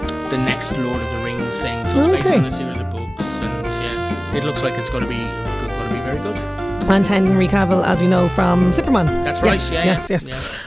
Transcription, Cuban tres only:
0.00 0.24 A#4 medium
0.25 0.69 G4 medium
0.71 0.93 D#5 medium
0.93 1.15 G4 medium
1.16 1.60 A#4 medium
1.61 1.83 F5 medium
1.84 2.28 F4 medium
2.29 2.51 A4 medium
2.52 2.96 F5 medium
2.97 3.41 A4 medium
3.42 3.86 A#4 medium
3.88 4.31 F4 medium
4.33 4.54 D5 medium
4.56 4.77 F4 medium
4.78 5.22 A#4 medium
5.23 5.45 D5 medium
5.45 5.89 D4 medium
5.91 6.13 F4 medium
6.13 6.57 D5 medium
6.58 7.02 F4 medium
7.03 7.47 C5 medium
7.48 7.92 G4 medium
7.94 8.16 D5 medium
8.16 8.38 G4 medium
8.39 8.83 C5 medium
8.84 9.06 F5 medium
9.07 9.51 F4 medium
9.52 9.74 A4 medium
9.75 10.07 F5 medium

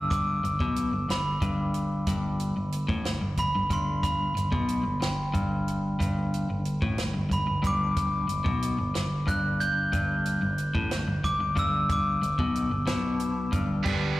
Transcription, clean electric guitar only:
0.00 0.43 G2 medium
0.44 0.60 G2 medium
0.61 0.92 B2 medium
0.93 1.08 G2 medium
1.09 1.35 G2 medium
1.42 2.06 G2 medium
2.07 2.55 G2 loud
2.57 2.83 G2 medium
2.88 3.04 A2 medium
3.05 3.20 G2 medium
3.21 3.37 G2 medium
3.39 3.54 G2 medium
3.55 3.69 G2 medium
3.70 4.34 G2 medium
4.35 4.52 G2 medium
4.52 4.84 B2 medium
4.83 4.99 G2 medium
5.01 5.28 G2 medium
5.34 5.98 G2 medium
5.99 6.48 G2 loud
6.50 6.76 G2 medium
6.82 6.97 A2 medium
6.98 7.13 G2 medium
7.14 7.28 G2 medium
7.30 7.46 G2 medium
7.47 7.61 G2 medium
7.62 8.26 G2 medium
8.28 8.45 G2 medium
8.44 8.77 B2 medium
8.79 8.93 G2 medium
8.95 9.21 G2 medium
9.27 9.91 G2 medium
9.92 10.41 G2 loud
10.42 10.68 G2 medium
10.75 10.90 A2 medium
10.91 11.06 G2 medium
11.08 11.23 G2 medium
11.24 11.39 G2 medium
11.40 11.55 G2 medium
11.56 12.20 G2 medium
12.22 12.38 G2 medium
12.39 12.70 B2 medium
12.71 12.87 G2 medium
12.87 13.51 B2 medium
13.52 13.84 G2 medium
13.86 14.20 G2 medium

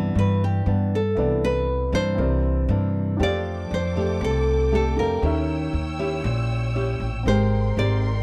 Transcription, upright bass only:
0.00 0.14 G2 medium
0.15 0.63 G2 medium
0.66 1.13 G2 medium
1.16 1.89 C2 medium
1.92 2.16 G2 medium
2.18 2.65 C2 medium
2.69 3.16 G2 loud
3.20 3.67 F2 loud
3.71 4.18 F2 medium
4.21 4.93 C2 loud
4.97 5.20 F2 medium
5.22 5.70 D#2 medium
5.73 6.20 D#2 medium
6.24 6.96 A#1 loud
7.00 7.24 A1 medium
7.26 7.73 G#1 medium
7.77 8.22 G#1 medium

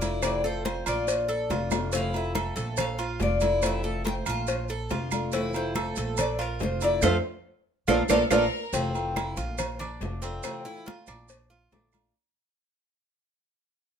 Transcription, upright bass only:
0.00 0.81 F1 medium
0.87 1.46 A#1 medium
1.50 2.50 F1 medium
2.57 3.16 A#1 loud
3.20 4.20 F1 medium
4.26 4.86 A#1 medium
4.91 5.91 F1 medium
5.97 6.57 A#1 loud
6.61 7.00 F1 medium
7.02 7.18 F2 loud
7.88 8.04 A#1 medium
8.09 8.25 A#1 medium
8.30 8.46 A#1 medium
8.73 9.33 F1 loud
9.37 9.97 A#1 loud
10.01 10.39 F1 medium
11.08 11.68 A#1 loud
11.72 12.10 A#1 medium

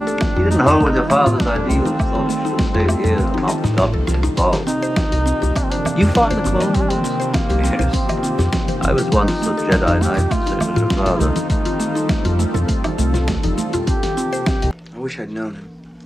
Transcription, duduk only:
0.00 0.47 D4 loud
0.50 1.11 D#4 loud
1.10 1.41 F4 loud
1.40 1.68 D4 loud
1.68 3.73 C4 medium
4.66 5.57 D#4 loud
5.56 5.65 D4 medium
5.63 5.72 C4 medium
5.71 6.14 D4 loud
6.15 6.76 D4 loud
6.75 6.84 C4 loud
6.82 6.91 D4 medium
6.89 7.35 C4 loud
7.34 7.95 A#3 medium
7.93 8.82 C4 medium
9.13 10.04 D#4 loud
10.02 10.33 G4 loud
10.31 11.21 F4 loud
11.20 11.49 D#4 medium
11.49 12.34 D#4 medium
13.88 14.71 G4 loud

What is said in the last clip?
He didn't hold with your father's ideals, thought he should have stayed here and not gotten involved. You fought in the Clone Wars? Yes. I was once a Jedi Knight, the same as your father. I wish I'd known him.